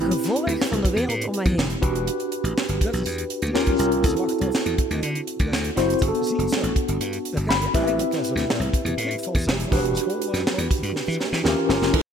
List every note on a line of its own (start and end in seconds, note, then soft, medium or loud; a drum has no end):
0.00 0.11 A1 medium
0.00 0.64 C4 medium
0.00 0.64 E4 medium
0.00 0.65 G4 medium
0.00 0.65 B4 medium
0.11 closed hi-hat medium
0.24 snare soft
0.24 closed hi-hat soft
0.36 closed hi-hat medium
0.47 0.55 D2 medium
0.47 closed hi-hat soft
0.61 snare loud
0.72 0.80 C2 medium
0.72 closed hi-hat soft
0.85 kick medium
0.85 closed hi-hat medium
0.96 1.05 E2 medium
0.96 closed hi-hat soft
1.08 1.25 A2 medium
1.08 closed hi-hat medium
1.22 closed hi-hat soft
1.34 closed hi-hat medium
1.46 1.54 E2 medium
1.46 kick medium
1.46 closed hi-hat soft
1.58 1.75 E1 medium
1.58 snare loud
1.70 closed hi-hat soft
1.81 2.08 E1 medium
1.81 2.61 D4 medium
1.81 2.61 F#4 medium
1.81 2.61 G4 medium
1.81 2.61 B4 medium
1.81 kick medium
1.81 closed hi-hat medium
1.95 closed hi-hat soft
2.07 closed hi-hat medium
2.20 closed hi-hat soft
2.32 closed hi-hat medium
2.44 2.52 A1 medium
2.44 closed hi-hat soft
2.58 snare loud
2.69 2.77 G1 medium
2.69 closed hi-hat soft
2.81 kick medium
2.81 closed hi-hat medium
2.93 3.02 B1 medium
2.93 closed hi-hat soft
3.06 3.23 E2 medium
3.06 closed hi-hat medium
3.18 closed hi-hat soft
3.30 closed hi-hat medium
3.42 3.51 D2 medium
3.42 closed hi-hat soft
3.54 3.72 D#2 loud
3.54 3.74 C#4 medium
3.54 3.75 F4 medium
3.54 3.75 G4 medium
3.54 3.75 A#4 medium
3.54 snare medium
3.66 kick medium
3.66 closed hi-hat soft
3.78 4.04 C2 medium
3.78 3.96 C#4 medium
3.78 3.96 F4 medium
3.78 3.96 G4 medium
3.78 3.97 A#4 medium
3.78 closed hi-hat medium
3.92 closed hi-hat soft
4.03 4.13 D2 loud
4.03 4.70 C4 medium
4.03 4.71 E4 medium
4.03 4.71 F#4 medium
4.03 4.71 A4 medium
4.03 kick loud
4.03 closed hi-hat medium
4.17 closed hi-hat soft
4.29 closed hi-hat medium
4.41 4.50 C2 medium
4.41 closed hi-hat soft
4.55 snare medium
4.66 4.74 E2 medium
4.66 closed hi-hat soft
4.78 kick medium
4.78 closed hi-hat medium
4.91 4.99 D2 medium
4.91 closed hi-hat soft
5.03 5.20 D3 medium
5.03 closed hi-hat medium
5.15 closed hi-hat soft
5.27 closed hi-hat medium
5.39 5.49 D2 medium
5.39 kick medium
5.39 closed hi-hat soft
5.52 5.69 D2 medium
5.52 snare medium
5.64 closed hi-hat soft
5.76 5.94 F#1 medium
5.76 5.93 C4 medium
5.76 5.94 E4 medium
5.76 5.94 F#4 medium
5.76 5.94 C5 medium
5.76 snare soft
5.76 closed hi-hat medium
5.90 closed hi-hat medium
6.01 6.10 G1 medium
6.01 6.68 B3 medium
6.01 6.68 D4 medium
6.01 6.68 F#4 medium
6.01 6.08 G#4 medium
6.01 kick loud
6.01 closed hi-hat medium
6.08 6.72 A4 medium
6.15 closed hi-hat soft
6.27 closed hi-hat medium
6.38 6.47 F#1 medium
6.38 closed hi-hat soft
6.52 snare medium
6.63 6.72 A1 medium
6.63 closed hi-hat soft
6.76 kick medium
6.76 closed hi-hat medium
6.88 6.97 G1 medium
6.88 closed hi-hat soft
7.00 7.17 G2 medium
7.00 closed hi-hat medium
7.13 closed hi-hat soft
7.25 closed hi-hat medium
7.37 7.45 G1 medium
7.37 closed hi-hat soft
7.49 7.66 G1 medium
7.49 7.72 B5 medium
7.49 snare loud
7.62 closed hi-hat soft
7.74 8.00 A1 medium
7.74 8.53 C4 medium
7.74 8.53 E4 medium
7.74 8.54 G4 medium
7.74 8.54 B4 medium
7.74 7.97 E5 medium
7.74 kick medium
7.74 snare soft
7.74 closed hi-hat medium
7.87 closed hi-hat soft
7.99 closed hi-hat medium
8.12 snare soft
8.12 closed hi-hat soft
8.24 closed hi-hat medium
8.35 8.44 D2 medium
8.35 snare soft
8.35 closed hi-hat medium
8.50 snare medium
8.60 8.68 C2 medium
8.60 closed hi-hat soft
8.73 kick medium
8.73 closed hi-hat medium
8.85 8.93 E2 medium
8.85 closed hi-hat soft
8.97 9.14 A2 medium
8.97 closed hi-hat medium
9.11 closed hi-hat soft
9.23 closed hi-hat medium
9.35 9.43 E2 medium
9.35 kick medium
9.35 closed hi-hat soft
9.47 9.64 E1 medium
9.47 snare loud
9.60 closed hi-hat soft
9.71 9.97 E1 medium
9.71 10.50 D4 medium
9.71 10.51 F#4 medium
9.71 10.51 G4 medium
9.71 10.51 B4 medium
9.71 kick medium
9.71 snare soft
9.71 open hi-hat medium
9.85 closed hi-hat soft
9.97 closed hi-hat medium
10.10 closed hi-hat soft
10.22 closed hi-hat medium
10.34 10.42 F#2 medium
10.34 snare soft
10.34 closed hi-hat soft
10.47 snare medium
10.58 10.67 E2 medium
10.58 closed hi-hat soft
10.71 kick medium
10.71 closed hi-hat medium
10.83 10.91 G2 medium
10.83 closed hi-hat soft
10.96 snare soft
11.08 11.16 E3 medium
11.21 snare medium
11.33 11.41 E3 medium
11.33 snare medium
11.43 11.53 D#2 medium
11.43 11.64 C#4 medium
11.43 11.64 F4 medium
11.43 11.64 G4 medium
11.43 11.64 A#4 medium
11.43 snare medium
11.68 11.78 G1 medium
11.68 11.85 C#4 medium
11.68 11.86 F4 medium
11.68 11.86 G4 medium
11.68 11.86 A#4 medium
11.68 snare medium
11.82 11.90 F1 medium
11.82 snare medium
11.93 12.02 G1 medium
11.93 12.02 D4 medium
11.93 12.02 E4 medium
11.93 12.02 A4 medium
11.93 12.02 B4 medium
11.93 kick loud
11.93 crash medium